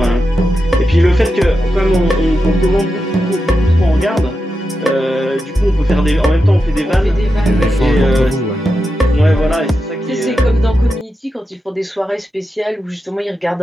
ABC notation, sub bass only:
X:1
M:4/4
L:1/16
Q:"Swing 16ths" 1/4=87
K:Edor
V:1 name="Sub bass" clef=bass
E,,,4 A,,, E,, B,,, z E,,,8 | z4 A,,, E,, B,,, z8 z | G,,,4 B,,, G,, D,,, z G,,,8 | z4 B,,, G,, D,,, z4 z B,,,2 B,,, z |]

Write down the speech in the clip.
Ouais. hein. Et puis le fait que, comme on, on, on commande beaucoup, beaucoup ce qu'on regarde, euh, du coup, on peut faire des, en même temps, on fait des on vannes. fait des vannes. des ouais. échanges Et, entre euh, vous, ouais. Ouais, voilà, et c'est ça qui est. c'est euh, comme dans Community quand ils font des soirées spéciales où justement ils regardent